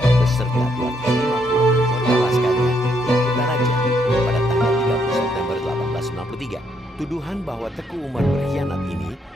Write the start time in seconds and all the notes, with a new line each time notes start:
0.03 B1 B2 B4 D5 A5 C6 D6
0.53 B2 B3 A4 B4
0.79 B2 B4
1.05 B2 B3 A4 B4 D5
1.56 B2
2.06 B2 B3 F#4 B4 D5
2.32 B2 B4
2.57 B2 A4 B4
2.84 B2 B4
3.09 B2 B4 D5
3.34 B2 B4
3.59 B2 A4 B4
3.84 B2 B4
4.09 A#1 A#2 G4 C5 C#5 A#5
4.61 A#2 A#3 A#4 C5 F5 F6
4.86 A#2 C5
5.12 A#2 A#3 C5 C#5
5.63 A#2
8.17 F#1 F#2 C#3 C#4 A5 D#6
8.67 F#3